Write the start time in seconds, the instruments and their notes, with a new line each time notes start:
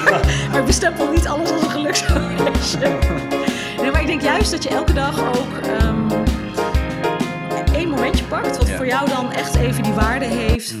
Already playing: grand piano G#1 G#2, tonewheel organ G#3 D#4 G4 C5, clean electric guitar D#4 G4
0.06 grand piano D#4 G4 G#4 C5, closed hi-hat
0.22 grand piano C#2 C#3, tonewheel organ C#4 F4, kick, closed hi-hat
0.52 grand piano C#4 F4 G#4 C5, closed hi-hat
0.69 kick, snare, closed hi-hat
0.99 grand piano C#4 F4 G#4 C#5, closed hi-hat
1.17 kick, closed hi-hat
1.45 grand piano C#4 F4 G#4 C5, closed hi-hat
1.62 grand piano F5 C#6, snare, closed hi-hat
1.93 grand piano G#4 F5, closed hi-hat
2.08 grand piano A#1 A#2, tonewheel organ G#3 C#4 F4 A#4, kick, closed hi-hat
2.38 grand piano C#4 F4 G#4 A#4, closed hi-hat
2.55 kick, snare, closed hi-hat
2.84 clean electric guitar C4 D#4, grand piano C#4 F4 G#4 C#5, closed hi-hat
3.02 clean electric guitar C#4 F4, kick, closed hi-hat
3.17 snare
3.31 grand piano C#4 F4 G#4 C#5, clean electric guitar F4 G#4, closed hi-hat
3.47 snare, closed hi-hat
3.77 grand piano C#4 F4 G#4 C#5, closed hi-hat
3.94 grand piano D#2 D#3, tonewheel organ D#3 C4 D#4 C5, kick, closed hi-hat
4.24 grand piano C4 D#4 G#4 C5, closed hi-hat
4.41 kick, snare, closed hi-hat
4.71 grand piano C4 D#4 G#4 D#5, closed hi-hat
4.88 grand piano D#2 D#3, tonewheel organ G3 C#4 A#4, kick, closed hi-hat
5.03 snare
5.17 grand piano C#4 D#4 G4 A#4, snare, closed hi-hat
5.34 snare, closed hi-hat
5.63 grand piano C#4 D#4 G4 C5, closed hi-hat
5.79 grand piano G#1 G#2, tonewheel organ F3 C4 G#4, kick, closed hi-hat
6.10 grand piano D#4 F4 G#4 C5, closed hi-hat
6.27 kick, snare, closed hi-hat
6.57 grand piano D#4 F4 G#4 A#4, closed hi-hat
6.75 clean electric guitar C4 D#4, kick, closed hi-hat
6.89 snare
7.03 grand piano D#4 F4 G#4 A#4, clean electric guitar F4 G#4, closed hi-hat
7.20 clean electric guitar F4, snare, closed hi-hat
7.50 grand piano D#4 F4 G#4 C5, closed hi-hat
7.67 grand piano C#2 C#3, tonewheel organ C#4, kick, closed hi-hat
7.96 grand piano C#4 F4 G#4 C5, closed hi-hat
8.14 kick, snare, closed hi-hat
8.43 grand piano C#4 F4 G#4 C5, closed hi-hat
8.62 kick, closed hi-hat
8.91 grand piano C#5 A#5, closed hi-hat
9.07 grand piano C5 G#5, snare, closed hi-hat
9.37 grand piano G#4 F5, closed hi-hat
9.54 grand piano C#2 C#3, tonewheel organ C#2 A#3, kick, closed hi-hat
9.84 grand piano C5 G#5, closed hi-hat
10.01 grand piano G#4 F5, kick, snare, closed hi-hat
10.31 grand piano F4 C#5, closed hi-hat
10.48 grand piano G#1 G#2, tonewheel organ G#2 G#3, kick, closed hi-hat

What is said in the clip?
maar ik bestempel niet alles als een geluksmomentje. nee, maar ik denk juist dat je elke dag ook ehm, één momentje pakt, wat Ja. voor jou dan echt even die waarde heeft Mm.